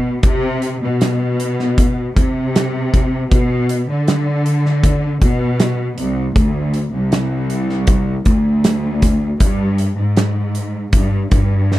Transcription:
Already playing: cello section B2
0.23 cello section C3, kick, closed hi-hat
0.62 closed hi-hat
0.81 cello section B2
1.01 snare, closed hi-hat
1.40 closed hi-hat
1.60 snare
1.78 kick, closed hi-hat
2.17 cello section C3, kick, closed hi-hat
2.56 snare, closed hi-hat
2.94 kick, closed hi-hat
3.32 cello section B2, kick, closed hi-hat
3.69 closed hi-hat
3.89 cello section D3
4.08 snare, closed hi-hat
4.46 closed hi-hat
4.66 snare
4.84 kick, closed hi-hat
5.22 cello section B2, kick, closed hi-hat
5.60 snare, closed hi-hat
5.98 cello section C2, closed hi-hat
6.36 cello section D2, kick, closed hi-hat
6.74 closed hi-hat
6.93 cello section C2
7.12 snare, closed hi-hat
7.50 closed hi-hat
7.70 snare
7.87 kick, closed hi-hat
8.25 cello section D2, kick, closed hi-hat
8.64 snare, closed hi-hat
9.02 kick, closed hi-hat
9.40 cello section G2, kick, closed hi-hat
9.78 closed hi-hat
9.98 cello section G#2
10.17 snare, closed hi-hat
10.55 closed hi-hat
10.93 cello section G2, kick, closed hi-hat
11.31 cello section G2, kick, closed hi-hat
11.72 snare

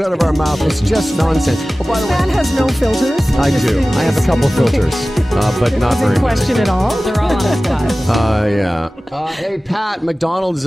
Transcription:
0.21 analog synth bass D#2, synth stab C#4 D#4 F#4, analog synth pad D#4 A#4 C#5 F#5, string machine A#5, kick, closed hi-hat, shaker
0.35 closed hi-hat
0.46 open hi-hat, high conga, shaker
0.60 analog synth bass D#2, synth stab C#4 D#4 G#4, snare, closed hi-hat, low conga
0.70 kick, snare, closed hi-hat, shaker
0.85 analog synth bass F#2, closed hi-hat, high conga
0.95 synth stab C#4 D#4 F#4, open hi-hat
1.10 closed hi-hat
1.20 analog synth bass D#1, kick, closed hi-hat, high conga, shaker
1.34 analog synth bass C#2, synth stab C#4 D#4 F#4, snare, closed hi-hat
1.45 analog synth bass F#2, open hi-hat, low conga, shaker
1.59 snare, closed hi-hat, high conga
1.69 kick, snare, closed hi-hat, shaker
1.84 analog synth bass A#1, synth stab C#4 D#4 F#4, snare, closed hi-hat
1.94 open hi-hat, high conga, shaker
2.09 analog synth bass D#2, low conga
2.19 analog synth bass D#2, synth stab C#4 D#4 F#4, kick, closed hi-hat, shaker
2.34 closed hi-hat
2.44 open hi-hat, high conga, shaker
2.58 analog synth bass D#2, synth stab C#4 D#4 G#4, closed hi-hat, low conga
2.69 kick, snare, closed hi-hat, shaker
2.83 analog synth bass F#2, closed hi-hat, high conga
2.93 synth stab C#4 D#4 F#4, open hi-hat, shaker
3.08 closed hi-hat
3.18 analog synth bass D#1, kick, closed hi-hat, high conga, low conga, shaker
3.33 analog synth bass C#2, synth stab C#4 D#4 F#4, snare, closed hi-hat
3.43 analog synth bass F#2, open hi-hat, shaker
3.57 snare, closed hi-hat, high conga
3.68 kick, snare, closed hi-hat, shaker
3.82 analog synth bass G#2, synth stab B3 F#4 G#4, closed hi-hat
3.92 analog synth pad G#4 B4, open hi-hat, high conga, shaker
4.07 analog synth bass G#2
4.17 analog synth bass G#2, synth stab B3 F#4 G#4, kick, closed hi-hat, cabasa, shaker
4.32 synth arpeggio sound B4, closed hi-hat, cabasa
4.42 open hi-hat, high conga, cabasa, shaker
4.57 analog synth bass G#2, synth stab B3 F#4 A#4, snare, closed hi-hat, low conga, cabasa
4.67 synth arpeggio sound D#4, kick, snare, closed hi-hat, cabasa, shaker
4.81 analog synth bass B2, closed hi-hat, high conga, cabasa
4.92 synth stab B3 F#4 G#4, synth arpeggio sound G#4, open hi-hat, cabasa
5.07 closed hi-hat, cabasa
5.16 analog synth bass G#1, kick, closed hi-hat, high conga, cabasa, shaker
5.31 analog synth bass F#2, synth stab B3 F#4 G#4, synth arpeggio sound G#4, snare, closed hi-hat, cabasa
5.41 analog synth bass B2, open hi-hat, low conga, cabasa, shaker
5.56 synth arpeggio sound F#4, snare, closed hi-hat, high conga, cabasa
5.66 kick, snare, closed hi-hat, cabasa, shaker
5.81 analog synth bass D#2, synth stab B3 F#4 G#4, synth arpeggio sound B4, snare, closed hi-hat, cabasa
5.90 open hi-hat, high conga, cabasa, shaker
6.05 analog synth bass G#2, low conga, cabasa
6.15 analog synth bass G#2, synth stab B3 F#4 G#4, synth arpeggio sound D#4, kick, closed hi-hat, cabasa, shaker
6.30 closed hi-hat, cabasa
6.41 synth arpeggio sound G#4, open hi-hat, high conga, cabasa, shaker
6.55 analog synth bass G#2, synth stab B3 F#4 A#4, snare, closed hi-hat, low conga, cabasa
6.65 kick, snare, closed hi-hat, cabasa, shaker
6.80 analog synth bass B2, synth arpeggio sound G#4, closed hi-hat, high conga, cabasa
6.90 synth stab B3 F#4 G#4, open hi-hat, cabasa, shaker
7.05 synth arpeggio sound F#4, closed hi-hat, cabasa
7.15 kick, closed hi-hat, high conga, low conga, cabasa, shaker
7.29 synth stab B3 F#4 G#4, synth arpeggio sound B4, snare, closed hi-hat, cabasa
7.40 analog synth bass G#2, open hi-hat, cabasa, shaker
7.54 snare, closed hi-hat, high conga, cabasa
7.64 synth arpeggio sound F#4, kick, snare, closed hi-hat, cabasa, shaker
7.79 synth stab B3 F#4 G#4, closed hi-hat, cabasa
7.89 analog synth bass G#1, synth arpeggio sound B4, open hi-hat, high conga, cabasa, shaker
8.03 analog synth bass F#2, cabasa
8.14 analog synth bass D#2, synth stab C#4 D#4 F#4, synth arpeggio sound C#4, analog synth pad D#4 A#4 C#5 F#5, snare, floor tom, open hi-hat

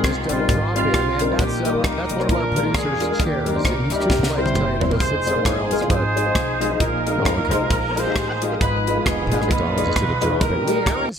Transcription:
Already playing: upright piano G#2, horn section C4 D#4, string section A#4 G5 G#5 C6
0.04 upright bass C2, horn section F4, kick, cross-stick, closed hi-hat
0.29 upright bass A#1, upright piano G3 C4 D#4 G4, horn section C4 F4, closed hi-hat
0.39 upright piano G3 C4 D#4 A#4
0.49 upright bass G#1, kick, closed hi-hat
0.75 upright piano G3 C4 D#4 G4, horn section C4 F4, closed hi-hat
0.84 upright piano G3 C4 D#4 G4
0.94 upright bass B1, kick, cross-stick, closed hi-hat
1.19 upright piano G3 C4 D#4 A#4, closed hi-hat
1.30 upright piano G3 C4 D#4 A#4
1.38 upright bass A#1, upright piano A#2, horn section A#3 D#4 G4, string section A#5 D#6, kick, closed hi-hat
1.65 upright piano G3 A#3 D#4 A#4, closed hi-hat
1.74 upright piano G3 A#3 D#4 F4
1.84 upright bass D2, horn section D#4 G4 A#4, kick, cross-stick, closed hi-hat
2.09 upright bass C2, upright piano G3 A#3 D#4 A#4, closed hi-hat
2.20 upright piano G3 A#3 D#4 C5, cross-stick
2.29 upright bass A#1, upright piano A#2, horn section D4 F4 A#4, string section F5 G#5 D6, kick, closed hi-hat
2.56 upright piano G#3 D4 F4 A#4, closed hi-hat
2.65 upright piano G#3 D4 F4 A#4
2.74 upright bass E2, horn section D4 F4 G#4, kick, cross-stick, closed hi-hat
3.00 upright piano G#3 D4 F4 A#4, closed hi-hat
3.11 upright piano G#3 D4 F4 A#4
3.19 upright bass D#2, upright piano D#3, horn section A#3 D4 G4, string section D5 G5 A#5 D6, kick, closed hi-hat
3.45 upright piano G3 D4 D#4 A#4, horn section D4 G4 A#4, closed hi-hat
3.55 upright piano G3 D4 D#4 C5
3.65 upright bass C2, kick, cross-stick, closed hi-hat
3.90 upright bass D2, upright piano G3 D4 D#4 G4, horn section E4 G4 A#4, cross-stick, closed hi-hat
4.00 upright piano G3 D4 D#4 G4, cross-stick
4.10 upright bass C2, upright piano C3, string section E5 C6, kick, snare
4.23 snare
4.36 upright piano G3 C4 E4 A#4, horn section E4 G4 C5
4.46 upright piano G3 C4 E4 G4, high tom
4.54 upright bass F#1, mid tom
4.81 upright piano G3 C4 E4 C5, floor tom
4.91 upright piano G3 C4 E4 A#4, floor tom
5.00 upright bass F1, tonewheel organ F3 C4 D#4 G#4, horn section D#4 G#4 C5, string section F5 G#5 D#6, kick, closed hi-hat
5.26 upright piano G#3 D#4 F4 C5, closed hi-hat
5.36 upright piano G#3 D#4 F4 A#4
5.45 upright bass G1, horn section C4 D#4 G#4, kick, cross-stick, closed hi-hat
5.71 upright piano G#3 D#4 F4 A#4, closed hi-hat
5.81 upright piano G#3 D#4 F4 C5, cross-stick
5.90 upright bass G#1, horn section D#4 G#4 C5, kick, closed hi-hat
6.16 upright piano G#3 D#4 F4 C5, closed hi-hat
6.26 upright piano G#3 D#4 F4 C5
6.35 upright bass B1, kick, cross-stick, closed hi-hat
6.60 upright piano G#3 D#4 F4 D#5, closed hi-hat
6.70 upright piano G#3 D#4 F4 D#5
6.80 upright bass A#1, upright piano A#2, tonewheel organ F3 A#3 D#4 G#4, horn section D#4 F4 A#4, string section A#5 D#6, kick, closed hi-hat
7.07 upright piano G#3 D#4 F4 A#4, closed hi-hat
7.15 upright piano G#3 D#4 F4 A#4
7.25 upright bass D2, kick, cross-stick, closed hi-hat
7.51 upright bass C2, upright piano G#3 D#4 F4 C5, cross-stick, closed hi-hat
7.61 upright piano G#3 D#4 F4 C5
7.70 upright bass A#1, kick, closed hi-hat
7.96 upright piano G#3 D#4 F4 A#4, horn section D#4 G#4 C5, closed hi-hat
8.06 upright piano G#3 D#4 F4 G4
8.15 upright bass A1, kick, cross-stick, closed hi-hat
8.42 upright piano G#3 D#4 F4 G4, closed hi-hat
8.51 upright piano G#3 D#4 F4 A#4
8.60 upright bass G#1, upright piano G#2, tonewheel organ F3 B3 D#4 G#4, horn section D#4 F4 B4, string section F5 B5, kick, closed hi-hat
8.87 upright piano G#3 D#4 F4 B4, closed hi-hat
8.97 upright piano G#3 D#4 F4 B4
9.05 upright bass F1, horn section B3 F4 G#4, kick, cross-stick, closed hi-hat
9.32 upright bass G#1, upright piano G#3 D#4 F4 B4, closed hi-hat
9.41 upright piano G#3 D#4 F4 B4, cross-stick
9.50 upright bass A#1, horn section D#4 F4 B4, kick, closed hi-hat
9.77 upright piano G#3 D#4 F4 D5, closed hi-hat
9.86 upright piano G#3 D#4 F4 B4
9.96 upright bass B1, kick, cross-stick, closed hi-hat
10.21 upright piano G#3 D#4 F4 B4, closed hi-hat
10.30 upright piano G#3 D#4 F4 B4
10.40 upright bass A#1, upright piano A#2, tonewheel organ D#3 G3 A#3 F#4, horn section D#4 G4 A#4, string section D#5 G5 A#5, kick, closed hi-hat
10.46 tonewheel organ G4
10.67 upright piano G3 A#3 D#4 A#4, closed hi-hat
10.76 upright piano G3 A#3 D#4 A#4
10.86 upright bass D2, kick, cross-stick, closed hi-hat

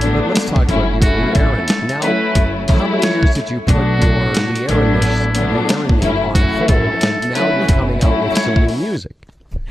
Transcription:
Already playing: upright bass A1, muted trumpet E4
0.01 string section F#3 A3 B3 D4, closed hi-hat
0.35 snare, closed hi-hat
0.56 kick
0.68 upright bass F#1, string section F#3 A3 C#4 E4, closed hi-hat
1.02 string section F#3 A3 C#4 E4, muted trumpet F#4, kick, closed hi-hat
1.35 upright bass A1, muted trumpet A4, kick, closed hi-hat
1.68 snare, closed hi-hat
1.89 closed hi-hat
2.01 string section F#3 A3 C#4 E4, muted trumpet B4, closed hi-hat
2.35 upright bass F#1, kick, closed hi-hat
2.68 string section F#3 A3 C#4 E4, kick, closed hi-hat
3.02 muted trumpet C#5, snare, closed hi-hat
3.23 kick
3.35 snare, closed hi-hat
3.68 upright bass B1, string section F#3 A3 B3 D4, muted trumpet F#4, kick, closed hi-hat
4.02 kick, closed hi-hat
4.34 snare, closed hi-hat
4.55 closed hi-hat
4.68 upright bass A1, string section F#3 A3 B3 D4, muted trumpet E4, closed hi-hat
5.02 closed hi-hat
5.34 string section F#3 A3 B3 D4, closed hi-hat
5.69 snare, closed hi-hat
5.89 kick
6.02 upright bass F#1, string section F#3 A3 C#4 E4, closed hi-hat
6.35 string section F#3 A3 C#4 E4, muted trumpet F#4, kick, closed hi-hat
6.68 upright bass A1, muted trumpet A4, kick, closed hi-hat
7.01 snare, closed hi-hat
7.22 closed hi-hat
7.35 string section F#3 A3 C#4 E4, muted trumpet B4, closed hi-hat
7.69 upright bass F#1, kick, closed hi-hat
8.01 string section F#3 A3 C#4 E4, kick, closed hi-hat
8.35 muted trumpet C#5, snare, closed hi-hat
8.56 kick
8.68 open hi-hat

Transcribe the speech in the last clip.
but let's talk about you, Lee Aaron. Now, how many years did you put your Lee Aaronish, Lee Aaroning on hold, and now you're coming out with some new music?